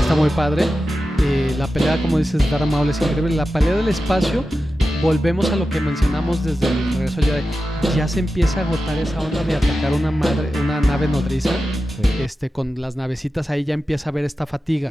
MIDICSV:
0, 0, Header, 1, 4, 480
1, 0, Start_track
1, 0, Key_signature, 2, "major"
1, 0, Tempo, 603015
1, 1906, Time_signature, 4, 2, 24, 8
1, 9758, End_track
2, 0, Start_track
2, 0, Title_t, "Overdriven electric guitar"
2, 0, Program_c, 0, 29
2, 0, Note_on_c, 0, 50, 77
2, 0, Note_on_c, 0, 54, 87
2, 0, Note_on_c, 0, 57, 86
2, 202, Note_off_c, 0, 50, 0
2, 203, Note_off_c, 0, 54, 0
2, 206, Note_off_c, 0, 57, 0
2, 225, Note_on_c, 0, 50, 67
2, 231, Note_on_c, 0, 54, 64
2, 440, Note_off_c, 0, 50, 0
2, 443, Note_off_c, 0, 54, 0
2, 459, Note_on_c, 0, 50, 65
2, 462, Note_on_c, 0, 54, 59
2, 677, Note_off_c, 0, 50, 0
2, 679, Note_off_c, 0, 54, 0
2, 699, Note_on_c, 0, 50, 78
2, 702, Note_on_c, 0, 54, 83
2, 706, Note_on_c, 0, 57, 90
2, 927, Note_off_c, 0, 50, 0
2, 929, Note_off_c, 0, 54, 0
2, 931, Note_off_c, 0, 57, 0
2, 937, Note_on_c, 0, 47, 81
2, 945, Note_on_c, 0, 54, 85
2, 949, Note_on_c, 0, 59, 86
2, 1166, Note_off_c, 0, 47, 0
2, 1171, Note_off_c, 0, 54, 0
2, 1172, Note_off_c, 0, 59, 0
2, 1181, Note_on_c, 0, 47, 69
2, 1188, Note_on_c, 0, 54, 68
2, 1399, Note_off_c, 0, 47, 0
2, 1402, Note_off_c, 0, 54, 0
2, 1417, Note_on_c, 0, 47, 76
2, 1424, Note_on_c, 0, 54, 76
2, 1427, Note_on_c, 0, 59, 79
2, 1647, Note_off_c, 0, 47, 0
2, 1650, Note_off_c, 0, 54, 0
2, 1651, Note_off_c, 0, 59, 0
2, 1665, Note_on_c, 0, 47, 68
2, 1673, Note_on_c, 0, 54, 64
2, 1881, Note_off_c, 0, 47, 0
2, 1885, Note_off_c, 0, 54, 0
2, 1909, Note_on_c, 0, 45, 74
2, 1918, Note_on_c, 0, 57, 93
2, 1919, Note_on_c, 0, 52, 84
2, 2133, Note_off_c, 0, 45, 0
2, 2138, Note_off_c, 0, 52, 0
2, 2138, Note_off_c, 0, 57, 0
2, 2154, Note_on_c, 0, 45, 82
2, 2156, Note_on_c, 0, 52, 81
2, 2158, Note_on_c, 0, 57, 93
2, 2376, Note_off_c, 0, 45, 0
2, 2377, Note_off_c, 0, 52, 0
2, 2378, Note_off_c, 0, 57, 0
2, 2395, Note_on_c, 0, 45, 67
2, 2397, Note_on_c, 0, 52, 80
2, 2607, Note_off_c, 0, 45, 0
2, 2608, Note_off_c, 0, 52, 0
2, 2621, Note_on_c, 0, 45, 69
2, 2628, Note_on_c, 0, 52, 59
2, 2840, Note_off_c, 0, 45, 0
2, 2844, Note_off_c, 0, 52, 0
2, 2870, Note_on_c, 0, 45, 78
2, 2874, Note_on_c, 0, 50, 90
2, 2879, Note_on_c, 0, 57, 85
2, 3094, Note_off_c, 0, 45, 0
2, 3097, Note_off_c, 0, 50, 0
2, 3099, Note_off_c, 0, 57, 0
2, 3114, Note_on_c, 0, 45, 86
2, 3119, Note_on_c, 0, 50, 94
2, 3123, Note_on_c, 0, 57, 109
2, 3332, Note_off_c, 0, 45, 0
2, 3340, Note_off_c, 0, 50, 0
2, 3341, Note_off_c, 0, 57, 0
2, 3341, Note_on_c, 0, 45, 65
2, 3348, Note_on_c, 0, 50, 77
2, 3561, Note_off_c, 0, 45, 0
2, 3564, Note_off_c, 0, 50, 0
2, 3598, Note_on_c, 0, 45, 60
2, 3602, Note_on_c, 0, 50, 68
2, 3810, Note_off_c, 0, 45, 0
2, 3812, Note_off_c, 0, 50, 0
2, 3824, Note_on_c, 0, 50, 85
2, 3827, Note_on_c, 0, 57, 89
2, 3828, Note_on_c, 0, 62, 90
2, 4053, Note_off_c, 0, 50, 0
2, 4054, Note_off_c, 0, 57, 0
2, 4055, Note_off_c, 0, 62, 0
2, 4068, Note_on_c, 0, 50, 67
2, 4071, Note_on_c, 0, 57, 70
2, 4286, Note_off_c, 0, 50, 0
2, 4287, Note_off_c, 0, 57, 0
2, 4303, Note_on_c, 0, 50, 60
2, 4305, Note_on_c, 0, 57, 67
2, 4523, Note_off_c, 0, 50, 0
2, 4524, Note_off_c, 0, 57, 0
2, 4548, Note_on_c, 0, 50, 77
2, 4550, Note_on_c, 0, 57, 86
2, 4555, Note_on_c, 0, 62, 93
2, 4776, Note_off_c, 0, 50, 0
2, 4777, Note_off_c, 0, 57, 0
2, 4779, Note_off_c, 0, 62, 0
2, 4791, Note_on_c, 0, 47, 86
2, 4792, Note_on_c, 0, 54, 90
2, 4798, Note_on_c, 0, 59, 87
2, 5017, Note_off_c, 0, 47, 0
2, 5018, Note_off_c, 0, 54, 0
2, 5021, Note_off_c, 0, 59, 0
2, 5035, Note_on_c, 0, 47, 69
2, 5039, Note_on_c, 0, 54, 73
2, 5250, Note_off_c, 0, 47, 0
2, 5252, Note_off_c, 0, 54, 0
2, 5267, Note_on_c, 0, 47, 70
2, 5269, Note_on_c, 0, 54, 76
2, 5274, Note_on_c, 0, 59, 73
2, 5496, Note_off_c, 0, 47, 0
2, 5497, Note_off_c, 0, 54, 0
2, 5499, Note_off_c, 0, 59, 0
2, 5510, Note_on_c, 0, 47, 56
2, 5514, Note_on_c, 0, 54, 65
2, 5727, Note_off_c, 0, 47, 0
2, 5730, Note_off_c, 0, 54, 0
2, 5744, Note_on_c, 0, 45, 82
2, 5744, Note_on_c, 0, 52, 93
2, 5750, Note_on_c, 0, 57, 80
2, 5974, Note_off_c, 0, 45, 0
2, 5975, Note_off_c, 0, 52, 0
2, 5977, Note_off_c, 0, 57, 0
2, 5984, Note_on_c, 0, 45, 88
2, 5992, Note_on_c, 0, 52, 89
2, 5993, Note_on_c, 0, 57, 84
2, 6214, Note_off_c, 0, 45, 0
2, 6219, Note_off_c, 0, 52, 0
2, 6219, Note_off_c, 0, 57, 0
2, 6226, Note_on_c, 0, 45, 62
2, 6231, Note_on_c, 0, 52, 78
2, 6446, Note_off_c, 0, 45, 0
2, 6448, Note_off_c, 0, 52, 0
2, 6470, Note_on_c, 0, 52, 68
2, 6472, Note_on_c, 0, 45, 65
2, 6688, Note_off_c, 0, 52, 0
2, 6689, Note_off_c, 0, 45, 0
2, 6705, Note_on_c, 0, 45, 74
2, 6709, Note_on_c, 0, 50, 88
2, 6711, Note_on_c, 0, 57, 98
2, 6928, Note_off_c, 0, 45, 0
2, 6929, Note_off_c, 0, 50, 0
2, 6935, Note_off_c, 0, 57, 0
2, 6938, Note_on_c, 0, 45, 83
2, 6938, Note_on_c, 0, 50, 91
2, 6944, Note_on_c, 0, 57, 90
2, 7166, Note_off_c, 0, 50, 0
2, 7167, Note_off_c, 0, 45, 0
2, 7174, Note_off_c, 0, 57, 0
2, 7176, Note_on_c, 0, 50, 64
2, 7177, Note_on_c, 0, 45, 54
2, 7400, Note_off_c, 0, 50, 0
2, 7401, Note_off_c, 0, 45, 0
2, 7415, Note_on_c, 0, 45, 55
2, 7420, Note_on_c, 0, 50, 60
2, 7640, Note_off_c, 0, 45, 0
2, 7642, Note_off_c, 0, 50, 0
2, 7658, Note_on_c, 0, 50, 85
2, 7661, Note_on_c, 0, 57, 83
2, 7666, Note_on_c, 0, 62, 82
2, 7890, Note_off_c, 0, 50, 0
2, 7892, Note_off_c, 0, 57, 0
2, 7894, Note_off_c, 0, 62, 0
2, 7908, Note_on_c, 0, 50, 54
2, 7912, Note_on_c, 0, 57, 66
2, 8125, Note_off_c, 0, 50, 0
2, 8128, Note_off_c, 0, 57, 0
2, 8147, Note_on_c, 0, 50, 62
2, 8150, Note_on_c, 0, 57, 63
2, 8365, Note_off_c, 0, 50, 0
2, 8366, Note_off_c, 0, 57, 0
2, 8389, Note_on_c, 0, 50, 76
2, 8395, Note_on_c, 0, 57, 89
2, 8398, Note_on_c, 0, 62, 85
2, 8615, Note_off_c, 0, 50, 0
2, 8618, Note_off_c, 0, 57, 0
2, 8619, Note_off_c, 0, 62, 0
2, 8627, Note_on_c, 0, 47, 84
2, 8635, Note_on_c, 0, 59, 82
2, 8637, Note_on_c, 0, 54, 89
2, 8853, Note_off_c, 0, 47, 0
2, 8857, Note_off_c, 0, 59, 0
2, 8858, Note_off_c, 0, 54, 0
2, 8869, Note_on_c, 0, 47, 72
2, 8873, Note_on_c, 0, 54, 69
2, 9084, Note_off_c, 0, 47, 0
2, 9086, Note_off_c, 0, 54, 0
2, 9111, Note_on_c, 0, 47, 77
2, 9119, Note_on_c, 0, 54, 75
2, 9119, Note_on_c, 0, 59, 83
2, 9334, Note_off_c, 0, 47, 0
2, 9338, Note_off_c, 0, 54, 0
2, 9338, Note_off_c, 0, 59, 0
2, 9352, Note_on_c, 0, 47, 58
2, 9354, Note_on_c, 0, 54, 65
2, 9564, Note_off_c, 0, 47, 0
2, 9565, Note_off_c, 0, 54, 0
2, 9585, Note_on_c, 0, 45, 79
2, 9590, Note_on_c, 0, 52, 92
2, 9595, Note_on_c, 0, 57, 80
2, 9758, Note_off_c, 0, 45, 0
2, 9758, Note_off_c, 0, 52, 0
2, 9758, Note_off_c, 0, 57, 0
2, 9758, End_track
3, 0, Start_track
3, 0, Title_t, "Sub bass"
3, 0, Program_c, 1, 38
3, 0, Note_on_c, 1, 38, 85
3, 833, Note_off_c, 1, 38, 0
3, 943, Note_on_c, 1, 35, 92
3, 1795, Note_off_c, 1, 35, 0
3, 1909, Note_on_c, 1, 33, 95
3, 2759, Note_off_c, 1, 33, 0
3, 2868, Note_on_c, 1, 33, 107
3, 3507, Note_off_c, 1, 33, 0
3, 3593, Note_on_c, 1, 37, 93
3, 3804, Note_off_c, 1, 37, 0
3, 3830, Note_on_c, 1, 38, 86
3, 4682, Note_off_c, 1, 38, 0
3, 4791, Note_on_c, 1, 35, 97
3, 5643, Note_off_c, 1, 35, 0
3, 5750, Note_on_c, 1, 33, 93
3, 6602, Note_off_c, 1, 33, 0
3, 6706, Note_on_c, 1, 33, 99
3, 7347, Note_off_c, 1, 33, 0
3, 7423, Note_on_c, 1, 33, 85
3, 7640, Note_off_c, 1, 33, 0
3, 7658, Note_on_c, 1, 38, 91
3, 8512, Note_off_c, 1, 38, 0
3, 8625, Note_on_c, 1, 35, 95
3, 9474, Note_off_c, 1, 35, 0
3, 9583, Note_on_c, 1, 33, 84
3, 9758, Note_off_c, 1, 33, 0
3, 9758, End_track
4, 0, Start_track
4, 0, Title_t, "Drums"
4, 229, Note_on_c, 9, 42, 58
4, 309, Note_off_c, 9, 42, 0
4, 468, Note_on_c, 9, 42, 57
4, 477, Note_on_c, 9, 38, 99
4, 548, Note_off_c, 9, 42, 0
4, 556, Note_off_c, 9, 38, 0
4, 707, Note_on_c, 9, 42, 64
4, 787, Note_off_c, 9, 42, 0
4, 941, Note_on_c, 9, 42, 62
4, 945, Note_on_c, 9, 36, 110
4, 1020, Note_off_c, 9, 42, 0
4, 1024, Note_off_c, 9, 36, 0
4, 1183, Note_on_c, 9, 42, 60
4, 1192, Note_on_c, 9, 38, 25
4, 1263, Note_off_c, 9, 42, 0
4, 1271, Note_off_c, 9, 38, 0
4, 1304, Note_on_c, 9, 42, 48
4, 1383, Note_off_c, 9, 42, 0
4, 1421, Note_on_c, 9, 42, 59
4, 1430, Note_on_c, 9, 38, 104
4, 1501, Note_off_c, 9, 42, 0
4, 1510, Note_off_c, 9, 38, 0
4, 1665, Note_on_c, 9, 42, 54
4, 1744, Note_off_c, 9, 42, 0
4, 1787, Note_on_c, 9, 42, 55
4, 1866, Note_off_c, 9, 42, 0
4, 1902, Note_on_c, 9, 42, 65
4, 1908, Note_on_c, 9, 36, 105
4, 1981, Note_off_c, 9, 42, 0
4, 1988, Note_off_c, 9, 36, 0
4, 2148, Note_on_c, 9, 42, 55
4, 2228, Note_off_c, 9, 42, 0
4, 2386, Note_on_c, 9, 42, 55
4, 2395, Note_on_c, 9, 38, 101
4, 2466, Note_off_c, 9, 42, 0
4, 2475, Note_off_c, 9, 38, 0
4, 2631, Note_on_c, 9, 42, 55
4, 2710, Note_off_c, 9, 42, 0
4, 2749, Note_on_c, 9, 42, 57
4, 2828, Note_off_c, 9, 42, 0
4, 2870, Note_on_c, 9, 36, 107
4, 2870, Note_on_c, 9, 42, 56
4, 2949, Note_off_c, 9, 42, 0
4, 2950, Note_off_c, 9, 36, 0
4, 3109, Note_on_c, 9, 42, 51
4, 3118, Note_on_c, 9, 38, 28
4, 3189, Note_off_c, 9, 42, 0
4, 3197, Note_off_c, 9, 38, 0
4, 3228, Note_on_c, 9, 42, 49
4, 3308, Note_off_c, 9, 42, 0
4, 3350, Note_on_c, 9, 42, 51
4, 3358, Note_on_c, 9, 38, 104
4, 3429, Note_off_c, 9, 42, 0
4, 3438, Note_off_c, 9, 38, 0
4, 3587, Note_on_c, 9, 42, 53
4, 3666, Note_off_c, 9, 42, 0
4, 3826, Note_on_c, 9, 42, 59
4, 3830, Note_on_c, 9, 36, 108
4, 3905, Note_off_c, 9, 42, 0
4, 3909, Note_off_c, 9, 36, 0
4, 4069, Note_on_c, 9, 42, 52
4, 4148, Note_off_c, 9, 42, 0
4, 4311, Note_on_c, 9, 42, 61
4, 4319, Note_on_c, 9, 38, 104
4, 4390, Note_off_c, 9, 42, 0
4, 4399, Note_off_c, 9, 38, 0
4, 4555, Note_on_c, 9, 42, 59
4, 4634, Note_off_c, 9, 42, 0
4, 4790, Note_on_c, 9, 42, 63
4, 4791, Note_on_c, 9, 36, 102
4, 4870, Note_off_c, 9, 42, 0
4, 4871, Note_off_c, 9, 36, 0
4, 5033, Note_on_c, 9, 42, 58
4, 5113, Note_off_c, 9, 42, 0
4, 5153, Note_on_c, 9, 42, 54
4, 5232, Note_off_c, 9, 42, 0
4, 5265, Note_on_c, 9, 42, 61
4, 5274, Note_on_c, 9, 38, 97
4, 5345, Note_off_c, 9, 42, 0
4, 5353, Note_off_c, 9, 38, 0
4, 5502, Note_on_c, 9, 42, 57
4, 5582, Note_off_c, 9, 42, 0
4, 5626, Note_on_c, 9, 42, 58
4, 5705, Note_off_c, 9, 42, 0
4, 5746, Note_on_c, 9, 42, 63
4, 5749, Note_on_c, 9, 36, 107
4, 5825, Note_off_c, 9, 42, 0
4, 5828, Note_off_c, 9, 36, 0
4, 5987, Note_on_c, 9, 42, 60
4, 6067, Note_off_c, 9, 42, 0
4, 6226, Note_on_c, 9, 42, 60
4, 6234, Note_on_c, 9, 38, 103
4, 6305, Note_off_c, 9, 42, 0
4, 6314, Note_off_c, 9, 38, 0
4, 6469, Note_on_c, 9, 42, 57
4, 6549, Note_off_c, 9, 42, 0
4, 6584, Note_on_c, 9, 42, 57
4, 6664, Note_off_c, 9, 42, 0
4, 6698, Note_on_c, 9, 42, 59
4, 6704, Note_on_c, 9, 36, 110
4, 6778, Note_off_c, 9, 42, 0
4, 6784, Note_off_c, 9, 36, 0
4, 6946, Note_on_c, 9, 42, 50
4, 7025, Note_off_c, 9, 42, 0
4, 7063, Note_on_c, 9, 42, 46
4, 7143, Note_off_c, 9, 42, 0
4, 7190, Note_on_c, 9, 38, 51
4, 7270, Note_off_c, 9, 38, 0
4, 7309, Note_on_c, 9, 38, 58
4, 7388, Note_off_c, 9, 38, 0
4, 7422, Note_on_c, 9, 38, 82
4, 7502, Note_off_c, 9, 38, 0
4, 7549, Note_on_c, 9, 38, 81
4, 7629, Note_off_c, 9, 38, 0
4, 7656, Note_on_c, 9, 42, 58
4, 7656, Note_on_c, 9, 49, 74
4, 7662, Note_on_c, 9, 36, 107
4, 7736, Note_off_c, 9, 42, 0
4, 7736, Note_off_c, 9, 49, 0
4, 7741, Note_off_c, 9, 36, 0
4, 7902, Note_on_c, 9, 42, 58
4, 7981, Note_off_c, 9, 42, 0
4, 8139, Note_on_c, 9, 42, 60
4, 8148, Note_on_c, 9, 38, 101
4, 8218, Note_off_c, 9, 42, 0
4, 8227, Note_off_c, 9, 38, 0
4, 8386, Note_on_c, 9, 42, 54
4, 8465, Note_off_c, 9, 42, 0
4, 8621, Note_on_c, 9, 42, 64
4, 8624, Note_on_c, 9, 36, 108
4, 8700, Note_off_c, 9, 42, 0
4, 8703, Note_off_c, 9, 36, 0
4, 8861, Note_on_c, 9, 42, 57
4, 8870, Note_on_c, 9, 38, 29
4, 8941, Note_off_c, 9, 42, 0
4, 8950, Note_off_c, 9, 38, 0
4, 8988, Note_on_c, 9, 42, 55
4, 9068, Note_off_c, 9, 42, 0
4, 9104, Note_on_c, 9, 42, 62
4, 9113, Note_on_c, 9, 38, 101
4, 9184, Note_off_c, 9, 42, 0
4, 9193, Note_off_c, 9, 38, 0
4, 9340, Note_on_c, 9, 42, 61
4, 9420, Note_off_c, 9, 42, 0
4, 9463, Note_on_c, 9, 42, 62
4, 9543, Note_off_c, 9, 42, 0
4, 9578, Note_on_c, 9, 42, 65
4, 9583, Note_on_c, 9, 36, 114
4, 9658, Note_off_c, 9, 42, 0
4, 9662, Note_off_c, 9, 36, 0
4, 9758, End_track
0, 0, End_of_file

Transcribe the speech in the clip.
Está muy padre. Eh, la pelea, como dices, Dara Maul es increíble. La pelea del espacio, Sí. volvemos a lo que mencionamos desde el regreso al día de... Ya se empieza a agotar esa onda de atacar Mm. una madre, una nave nodriza. Sí. Este, con las navecitas ahí ya empieza a ver esta fatiga.